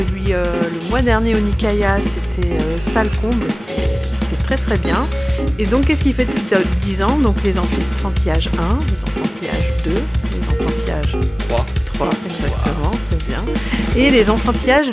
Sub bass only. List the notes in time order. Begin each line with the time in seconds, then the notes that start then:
0.08 C2
0.26 G#1
0.90 A#1
2.33 A#1
2.59 G#1
2.95 C2
3.13 A#1
3.77 C2
5.20 C2
5.47 A#1
5.83 D#2
6.01 A#1
6.64 C2
8.08 C2
8.35 A#1
8.70 D#2
8.88 G#1
9.52 A#1
10.96 A#1
11.21 G#1
11.58 C2
11.76 F1
12.39 G#1
13.83 G#1
14.09 F1
14.28 A#1
14.45 C2
14.64 A#1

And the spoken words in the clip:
lui euh, le mois dernier au Nikaya, c'était euh, salle comble, c'était c'était très très bien. Et donc qu'est-ce qu'il fait depuis 10 ans? Donc les enfantillages 1, les enfantillages 2, les enfantillages 3. 3 exactement, c'est bien. Et les enfantillages